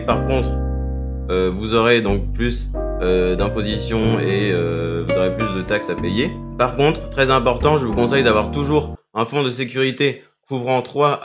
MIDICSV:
0, 0, Header, 1, 5, 480
1, 0, Start_track
1, 0, Tempo, 985222
1, 53, Time_signature, 4, 2, 24, 8
1, 1972, Tempo, 970874
1, 4398, End_track
2, 0, Start_track
2, 0, Title_t, "Hollow-body jazz guitar"
2, 0, Program_c, 0, 26
2, 2489, Note_on_c, 0, 61, 58
2, 2490, Note_on_c, 0, 73, 58
2, 2625, Note_off_c, 0, 73, 0
2, 2626, Note_off_c, 0, 61, 0
2, 2641, Note_on_c, 0, 74, 77
2, 2644, Note_on_c, 0, 62, 65
2, 2793, Note_off_c, 0, 74, 0
2, 2794, Note_off_c, 0, 62, 0
2, 4398, End_track
3, 0, Start_track
3, 0, Title_t, "Grand piano"
3, 0, Program_c, 1, 0
3, 0, Control_c, 1, 64, 127
3, 0, Note_on_c, 1, 59, 47
3, 0, Note_on_c, 1, 62, 47
3, 0, Note_on_c, 1, 63, 45
3, 0, Note_on_c, 1, 65, 56
3, 0, Note_on_c, 1, 67, 39
3, 0, Note_on_c, 1, 71, 37
3, 0, Note_on_c, 1, 74, 40
3, 44, Note_on_c, 1, 58, 50
3, 50, Note_on_c, 1, 60, 45
3, 52, Note_off_c, 1, 62, 0
3, 52, Note_off_c, 1, 63, 0
3, 59, Control_c, 1, 64, 0
3, 59, Note_on_c, 1, 63, 40
3, 60, Note_off_c, 1, 71, 0
3, 61, Note_off_c, 1, 65, 0
3, 63, Note_off_c, 1, 59, 0
3, 63, Note_off_c, 1, 67, 0
3, 67, Note_on_c, 1, 67, 51
3, 146, Note_off_c, 1, 74, 0
3, 158, Control_c, 1, 64, 127
3, 1326, Note_off_c, 1, 63, 0
3, 1334, Note_on_c, 1, 63, 40
3, 1338, Note_on_c, 1, 75, 41
3, 1341, Note_off_c, 1, 67, 0
3, 1343, Note_on_c, 1, 65, 34
3, 1349, Note_on_c, 1, 67, 43
3, 1505, Note_on_c, 1, 74, 46
3, 1583, Note_off_c, 1, 75, 0
3, 1656, Note_on_c, 1, 72, 46
3, 1799, Note_off_c, 1, 74, 0
3, 1815, Note_on_c, 1, 70, 45
3, 1901, Note_off_c, 1, 72, 0
3, 1948, Note_on_c, 1, 56, 50
3, 1958, Note_off_c, 1, 58, 0
3, 1966, Note_on_c, 1, 58, 48
3, 1969, Note_off_c, 1, 60, 0
3, 1969, Note_off_c, 1, 63, 0
3, 1974, Note_off_c, 1, 65, 0
3, 1976, Note_off_c, 1, 67, 0
3, 1977, Control_c, 1, 64, 0
3, 1984, Note_on_c, 1, 50, 50
3, 2003, Note_on_c, 1, 66, 57
3, 2061, Note_off_c, 1, 70, 0
3, 2070, Control_c, 1, 64, 127
3, 2773, Note_on_c, 1, 62, 41
3, 2789, Note_on_c, 1, 64, 46
3, 3254, Note_on_c, 1, 74, 39
3, 3417, Note_on_c, 1, 73, 39
3, 3502, Note_off_c, 1, 74, 0
3, 3576, Note_on_c, 1, 70, 45
3, 3716, Note_off_c, 1, 73, 0
3, 3740, Note_on_c, 1, 68, 47
3, 3823, Note_off_c, 1, 70, 0
3, 3874, Note_on_c, 1, 55, 47
3, 3881, Note_off_c, 1, 56, 0
3, 3882, Note_off_c, 1, 58, 0
3, 3889, Note_on_c, 1, 58, 39
3, 3893, Note_off_c, 1, 62, 0
3, 3899, Note_off_c, 1, 50, 0
3, 3899, Control_c, 1, 64, 0
3, 3901, Note_off_c, 1, 64, 0
3, 3908, Note_off_c, 1, 66, 0
3, 3908, Note_on_c, 1, 62, 43
3, 3927, Note_on_c, 1, 65, 51
3, 3984, Note_off_c, 1, 68, 0
3, 3984, Control_c, 1, 64, 127
3, 4398, Note_off_c, 1, 55, 0
3, 4398, Note_off_c, 1, 58, 0
3, 4398, Note_off_c, 1, 62, 0
3, 4398, Note_off_c, 1, 65, 0
3, 4398, End_track
4, 0, Start_track
4, 0, Title_t, "Upright bass"
4, 0, Program_c, 2, 32
4, 51, Note_on_c, 2, 36, 66
4, 840, Note_off_c, 2, 36, 0
4, 1016, Note_on_c, 2, 31, 67
4, 1632, Note_off_c, 2, 31, 0
4, 1649, Note_on_c, 2, 34, 56
4, 1799, Note_off_c, 2, 34, 0
4, 1807, Note_on_c, 2, 35, 60
4, 1957, Note_off_c, 2, 35, 0
4, 1965, Note_on_c, 2, 34, 74
4, 2750, Note_off_c, 2, 34, 0
4, 2927, Note_on_c, 2, 30, 71
4, 3712, Note_off_c, 2, 30, 0
4, 3730, Note_on_c, 2, 40, 65
4, 3879, Note_off_c, 2, 40, 0
4, 3889, Note_on_c, 2, 39, 74
4, 4398, Note_off_c, 2, 39, 0
4, 4398, End_track
5, 0, Start_track
5, 0, Title_t, "Muted upright bass strokes"
5, 861, Note_on_c, 9, 29, 33
5, 910, Note_off_c, 9, 29, 0
5, 2772, Note_on_c, 9, 29, 32
5, 2822, Note_off_c, 9, 29, 0
5, 4398, End_track
0, 0, End_of_file